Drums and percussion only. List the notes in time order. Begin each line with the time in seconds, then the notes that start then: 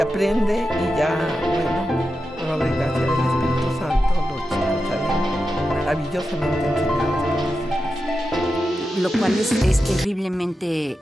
0.09 closed hi-hat
0.23 shaker
0.34 closed hi-hat, shaker
0.47 shaker
0.57 closed hi-hat, shaker
0.71 snare
0.80 closed hi-hat
1.04 closed hi-hat
1.18 closed hi-hat
1.28 snare, closed hi-hat
1.42 snare
1.52 snare, closed hi-hat
1.65 snare
1.76 closed hi-hat
2.00 closed hi-hat
2.13 closed hi-hat
2.23 closed hi-hat, shaker
2.37 snare
2.48 closed hi-hat, shaker
2.72 closed hi-hat
2.96 closed hi-hat
3.19 closed hi-hat
3.42 open hi-hat
3.56 snare
3.66 closed hi-hat, shaker
3.80 shaker
3.90 closed hi-hat
4.14 closed hi-hat, shaker
4.28 shaker
4.37 closed hi-hat, shaker
4.51 snare
4.61 closed hi-hat
4.84 closed hi-hat
4.99 closed hi-hat
5.09 snare, closed hi-hat
5.23 snare
5.32 closed hi-hat
5.46 snare
5.57 closed hi-hat, shaker
5.81 closed hi-hat
5.94 closed hi-hat
6.04 closed hi-hat, shaker
6.18 snare
6.29 closed hi-hat
6.52 closed hi-hat, shaker
6.66 shaker
6.76 closed hi-hat
7.00 closed hi-hat, shaker
7.14 shaker
7.24 open hi-hat
7.37 snare
7.47 closed hi-hat, shaker
7.61 shaker
7.71 closed hi-hat, shaker
7.96 closed hi-hat, shaker
8.09 shaker
8.19 closed hi-hat, shaker
8.32 snare
8.43 closed hi-hat, shaker
8.56 shaker
9.14 snare
9.27 snare
9.51 snare
9.61 kick, closed hi-hat, crash, tambourine, shaker
9.75 closed hi-hat, tambourine, shaker
9.85 closed hi-hat, open hi-hat, shaker
9.99 finger snap, snare, tambourine, shaker